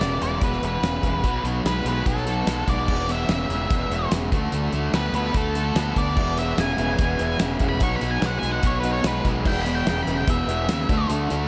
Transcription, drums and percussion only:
0.01 snare loud
0.01 closed hi-hat medium
0.22 closed hi-hat medium
0.41 kick loud
0.41 closed hi-hat medium
0.53 snare soft
0.63 closed hi-hat medium
0.83 snare loud
0.83 closed hi-hat loud
1.03 kick medium
1.03 closed hi-hat medium
1.24 kick loud
1.24 closed hi-hat medium
1.45 closed hi-hat medium
1.66 snare loud
1.66 closed hi-hat medium
1.86 closed hi-hat medium
2.06 kick loud
2.06 closed hi-hat loud
2.17 snare soft
2.27 closed hi-hat medium
2.47 snare loud
2.47 closed hi-hat loud
2.68 kick medium
2.68 closed hi-hat medium
2.88 kick loud
2.88 crash medium
3.09 closed hi-hat medium
3.29 snare loud
3.29 closed hi-hat medium
3.50 closed hi-hat medium
3.70 kick loud
3.70 closed hi-hat medium
3.92 closed hi-hat medium
4.11 snare loud
4.11 closed hi-hat loud
4.32 kick loud
4.32 closed hi-hat medium
4.52 closed hi-hat medium
4.72 closed hi-hat medium
4.93 snare loud
4.93 closed hi-hat medium
5.14 closed hi-hat medium
5.34 kick loud
5.34 closed hi-hat medium
5.55 closed hi-hat medium
5.76 snare loud
5.76 closed hi-hat loud
5.96 kick medium
5.96 closed hi-hat medium
6.17 kick loud
6.17 crash medium
6.37 closed hi-hat medium
6.58 snare loud
6.58 closed hi-hat medium
6.69 snare soft
6.78 closed hi-hat medium
6.99 kick loud
6.99 closed hi-hat loud
7.19 closed hi-hat medium
7.39 snare loud
7.39 closed hi-hat loud
7.59 kick medium
7.59 closed hi-hat medium
7.80 kick loud
7.80 closed hi-hat loud
8.01 closed hi-hat medium
8.22 snare loud
8.22 closed hi-hat medium
8.43 closed hi-hat medium
8.63 kick loud
8.63 closed hi-hat loud
8.83 closed hi-hat medium
9.04 snare loud
9.04 closed hi-hat loud
9.25 kick medium
9.25 closed hi-hat medium
9.45 kick loud
9.45 crash loud
9.66 snare soft
9.66 closed hi-hat medium
9.87 snare loud
9.87 closed hi-hat medium
10.07 closed hi-hat medium
10.28 kick loud
10.28 closed hi-hat loud
10.49 closed hi-hat medium
10.69 snare loud
10.69 closed hi-hat loud
10.89 kick loud
10.89 closed hi-hat medium
11.10 closed hi-hat medium
11.30 closed hi-hat medium

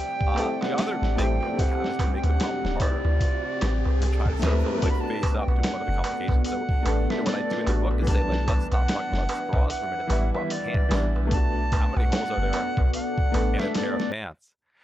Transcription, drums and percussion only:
0.21 kick medium
0.36 open hi-hat medium
0.36 darbuka tek medium
0.61 snare medium
0.61 darbuka tek soft
0.78 snare loud
0.78 open hi-hat medium
0.78 darbuka tek soft
1.03 snare soft
1.18 open hi-hat medium
1.18 darbuka tek medium
1.43 darbuka tek soft
1.59 kick loud
1.59 open hi-hat medium
1.59 darbuka tek soft
1.84 snare soft
1.99 kick medium
1.99 open hi-hat medium
1.99 darbuka tek medium
2.23 closed hi-hat soft
2.23 darbuka tek soft
2.40 snare loud
2.40 open hi-hat medium
2.40 darbuka tek soft
2.65 snare soft
2.80 kick medium
2.80 open hi-hat medium
2.80 darbuka tek medium
3.05 darbuka tek soft
3.21 kick medium
3.21 open hi-hat medium
3.21 darbuka tek soft
3.61 snare loud
3.61 open hi-hat medium
3.61 darbuka tek medium
3.85 darbuka tek soft
4.02 open hi-hat medium
4.02 darbuka tek soft
4.26 kick loud
4.42 snare loud
4.42 open hi-hat medium
4.42 darbuka tek medium
4.66 darbuka tek soft
4.82 kick loud
4.82 open hi-hat medium
4.82 darbuka tek soft
5.23 kick medium
5.23 open hi-hat medium
5.23 darbuka tek loud
5.48 darbuka tek soft
5.63 snare loud
5.63 open hi-hat medium
5.63 darbuka tek soft
6.04 open hi-hat medium
6.04 darbuka tek medium
6.28 kick medium
6.28 darbuka tek medium
6.45 open hi-hat medium
6.45 darbuka tek soft
6.69 kick medium
6.86 open hi-hat medium
6.86 darbuka tek medium
7.10 snare medium
7.10 darbuka tek medium
7.26 snare loud
7.26 open hi-hat medium
7.26 darbuka tek soft
7.51 snare soft
7.67 open hi-hat medium
7.67 darbuka tek medium
7.91 darbuka tek soft
8.07 kick loud
8.07 open hi-hat medium
8.07 darbuka tek soft
8.32 snare soft
8.48 kick medium
8.48 open hi-hat medium
8.48 darbuka tek medium
8.71 closed hi-hat soft
8.71 darbuka tek medium
8.88 snare loud
8.88 open hi-hat medium
8.88 darbuka tek soft
9.14 snare soft
9.29 open hi-hat medium
9.29 darbuka tek medium
9.53 kick medium
9.53 darbuka tek medium
9.69 open hi-hat medium
9.69 darbuka tek soft
10.10 open hi-hat medium
10.10 darbuka tek medium
10.35 darbuka tek soft
10.50 open hi-hat medium
10.50 darbuka tek soft
10.74 kick loud
10.91 snare loud
10.91 open hi-hat medium
10.91 darbuka tek loud
11.16 darbuka tek soft
11.31 kick loud
11.31 open hi-hat medium
11.31 darbuka tek soft
11.72 kick loud
11.72 open hi-hat medium
11.72 darbuka tek loud
11.97 darbuka tek soft
12.12 snare loud
12.12 open hi-hat medium
12.12 darbuka tek soft
12.53 open hi-hat medium
12.53 darbuka tek medium
12.77 kick medium
12.77 darbuka tek soft
12.93 open hi-hat medium
12.93 darbuka tek soft
13.18 kick loud
13.34 open hi-hat medium
13.34 darbuka tek medium
13.58 snare medium
13.58 darbuka tek soft
13.74 snare loud
13.74 open hi-hat medium
13.74 darbuka tek soft
14.00 snare soft

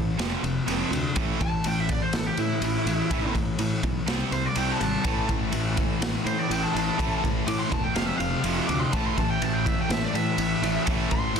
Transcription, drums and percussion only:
0.19 snare loud
0.19 ride medium
0.44 ride medium
0.68 snare soft
0.68 ride medium
0.93 ride medium
1.16 kick loud
1.16 ride loud
1.41 kick medium
1.41 ride medium
1.64 ride medium
1.89 kick medium
1.89 ride medium
2.13 snare loud
2.13 ride loud
2.37 ride medium
2.62 ride loud
2.87 ride medium
3.11 kick loud
3.11 ride loud
3.35 kick medium
3.35 ride medium
3.59 ride medium
3.83 kick medium
3.83 ride medium
4.08 snare loud
4.08 ride medium
4.32 ride medium
4.55 ride medium
4.81 ride medium
5.04 kick loud
5.04 ride medium
5.29 kick medium
5.29 ride medium
5.52 ride medium
5.77 kick medium
5.77 ride medium
6.02 snare loud
6.02 ride loud
6.27 ride medium
6.51 ride medium
6.76 ride medium
6.99 kick loud
6.99 ride loud
7.24 kick medium
7.24 ride medium
7.48 ride loud
7.72 kick medium
7.72 ride medium
7.96 snare loud
7.96 ride loud
8.20 ride medium
8.44 ride loud
8.69 ride medium
8.93 kick loud
8.93 ride loud
9.18 kick medium
9.18 ride medium
9.42 ride medium
9.66 kick medium
9.66 ride medium
9.90 snare loud
9.90 ride loud
10.15 ride medium
10.38 ride loud
10.63 ride medium
10.87 kick loud
10.87 ride loud
11.11 kick medium
11.11 ride medium
11.36 ride medium

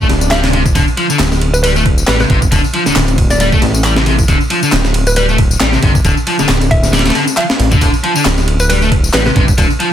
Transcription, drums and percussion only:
0.09 snare medium
0.09 ride medium
0.21 tambourine medium
0.31 snare loud
0.31 clap loud
0.31 ride medium
0.31 tambourine medium
0.44 snare loud
0.44 ride medium
0.44 tambourine soft
0.53 ride medium
0.66 kick medium
0.66 tambourine medium
0.75 kick loud
0.75 ride medium
0.75 tambourine medium
0.88 tambourine soft
0.97 ride medium
1.10 tambourine medium
1.19 snare loud
1.19 clap loud
1.19 ride medium
1.19 tambourine medium
1.32 snare medium
1.32 tambourine soft
1.41 ride medium
1.54 tambourine medium
1.64 ride medium
1.64 tambourine medium
1.76 tambourine soft
1.86 kick loud
1.86 ride medium
1.98 tambourine medium
2.08 snare loud
2.08 clap loud
2.08 ride medium
2.08 tambourine medium
2.20 snare medium
2.20 tambourine soft
2.30 kick loud
2.30 ride medium
2.42 kick medium
2.42 tambourine medium
2.52 kick loud
2.52 ride medium
2.52 tambourine medium
2.64 tambourine soft
2.74 ride medium
2.86 snare soft
2.86 tambourine medium
2.96 snare loud
2.96 clap loud
2.96 ride medium
2.96 tambourine medium
3.08 ride soft
3.08 tambourine soft
3.18 kick medium
3.18 ride medium
3.30 snare soft
3.30 tambourine medium
3.40 ride medium
3.40 tambourine medium
3.52 kick loud
3.52 tambourine soft
3.62 snare medium
3.62 ride medium
3.75 tambourine medium
3.84 clap loud
3.84 ride medium
3.84 tambourine medium
3.96 snare loud
3.96 tambourine soft
4.06 ride medium
4.19 kick loud
4.19 tambourine medium
4.28 kick loud
4.28 ride medium
4.28 tambourine medium
4.41 tambourine soft
4.50 ride medium
4.63 tambourine medium
4.72 snare loud
4.72 clap loud
4.72 ride medium
4.72 tambourine medium
4.85 snare medium
4.85 tambourine soft
4.94 ride medium
5.07 tambourine medium
5.16 ride medium
5.16 tambourine medium
5.29 tambourine soft
5.38 kick loud
5.38 ride medium
5.51 tambourine medium
5.60 snare loud
5.60 clap loud
5.60 ride medium
5.60 tambourine medium
5.73 snare medium
5.73 tambourine soft
5.83 kick medium
5.83 ride medium
5.95 kick loud
5.95 tambourine medium
6.05 kick loud
6.05 ride medium
6.05 tambourine medium
6.17 tambourine soft
6.27 ride medium
6.39 snare medium
6.39 tambourine medium
6.49 snare loud
6.49 clap loud
6.49 ride medium
6.49 tambourine medium
6.61 ride soft
6.61 tambourine soft
6.71 kick medium
6.71 ride medium
6.83 snare soft
6.83 tambourine medium
6.93 snare medium
6.93 ride medium
6.93 tambourine medium
6.99 snare medium
6.99 ride medium
7.06 snare medium
7.06 ride medium
7.06 tambourine soft
7.10 snare medium
7.10 ride medium
7.15 snare medium
7.15 ride medium
7.28 tambourine medium
7.37 clap loud
7.37 ride medium
7.37 tambourine medium
7.50 snare loud
7.50 tambourine soft
7.60 ride medium
7.72 kick loud
7.72 tambourine medium
7.81 kick loud
7.81 ride medium
7.81 tambourine medium
7.94 tambourine soft
8.04 ride medium
8.16 tambourine medium
8.25 snare loud
8.25 clap loud
8.25 ride medium
8.25 tambourine soft
8.38 snare medium
8.38 tambourine soft
8.48 ride medium
8.60 tambourine medium
8.69 ride medium
8.69 tambourine soft
8.82 tambourine soft
8.92 kick medium
8.92 ride medium
9.04 tambourine medium
9.14 snare loud
9.14 clap loud
9.14 ride medium
9.14 tambourine medium
9.26 snare medium
9.26 tambourine soft
9.36 kick loud
9.36 ride medium
9.48 kick loud
9.48 tambourine medium
9.58 kick loud
9.58 ride medium
9.58 tambourine medium
9.70 tambourine soft
9.80 ride medium

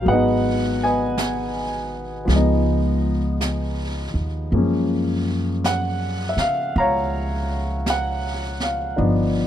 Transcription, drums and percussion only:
0.05 brush sweep soft
1.18 brush sweep soft
1.18 snare soft
1.18 hi-hat pedal soft
2.29 brush sweep soft
2.29 snare soft
3.41 brush sweep soft
3.41 snare soft
3.41 hi-hat pedal medium
4.52 brush sweep soft
5.64 brush sweep soft
5.64 snare soft
5.64 hi-hat pedal soft
6.37 snare soft
6.75 brush sweep soft
7.86 brush sweep soft
7.86 snare soft
7.86 hi-hat pedal soft
8.60 snare soft
8.96 brush sweep soft

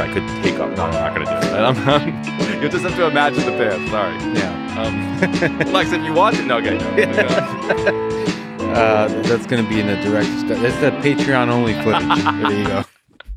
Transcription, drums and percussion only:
0.28 kick medium
0.28 closed hi-hat medium
0.43 snare loud
0.43 closed hi-hat medium
0.76 closed hi-hat medium
0.92 kick loud
0.92 closed hi-hat medium
1.25 closed hi-hat medium
1.41 snare loud
1.41 closed hi-hat medium
1.75 closed hi-hat medium
1.90 kick loud
1.90 closed hi-hat medium
2.23 closed hi-hat medium
2.39 snare loud
2.39 closed hi-hat medium
2.73 snare soft
2.73 closed hi-hat medium
2.88 kick loud
2.88 closed hi-hat medium
3.21 closed hi-hat medium
3.37 snare loud
3.37 closed hi-hat medium
3.70 closed hi-hat medium
3.86 kick loud
3.86 closed hi-hat medium
4.20 kick medium
4.20 closed hi-hat medium
4.35 snare loud
4.35 closed hi-hat medium
4.68 closed hi-hat medium
4.84 kick loud
4.84 closed hi-hat medium
5.17 closed hi-hat medium
5.33 snare loud
5.33 closed hi-hat medium
5.66 closed hi-hat medium
5.82 kick loud
5.82 closed hi-hat medium
6.15 closed hi-hat medium
6.31 snare loud
6.31 closed hi-hat medium
6.64 closed hi-hat medium
6.79 kick loud
6.79 closed hi-hat medium
7.13 closed hi-hat medium
7.28 snare loud
7.28 closed hi-hat medium
7.62 closed hi-hat medium
7.77 kick loud
7.77 closed hi-hat medium
8.10 kick medium
8.10 closed hi-hat medium
8.26 snare loud
8.26 closed hi-hat medium
8.59 closed hi-hat medium
8.75 kick loud
8.75 closed hi-hat medium
9.08 closed hi-hat medium
9.23 snare loud
9.23 closed hi-hat medium
9.56 closed hi-hat medium
9.71 kick loud
9.71 closed hi-hat medium
10.05 closed hi-hat medium
10.21 snare loud
10.21 closed hi-hat medium
10.54 closed hi-hat medium
10.69 kick loud
10.69 closed hi-hat medium
11.02 closed hi-hat medium
11.18 snare loud
11.18 closed hi-hat medium
11.51 closed hi-hat medium
11.67 kick loud
11.67 closed hi-hat medium
12.00 kick medium
12.00 closed hi-hat medium
12.16 snare loud
12.16 closed hi-hat medium
12.49 closed hi-hat medium
12.64 kick loud
12.64 closed hi-hat medium

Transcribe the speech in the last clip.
I could take up. No, I'm not going to do it. Um, You'll just have to imagine the pants. Sorry, Yeah. um, Lex. If you want to, no, okay, no. Um, uh, that's going to be in the director's cut. That's the Patreon only footage. there you go.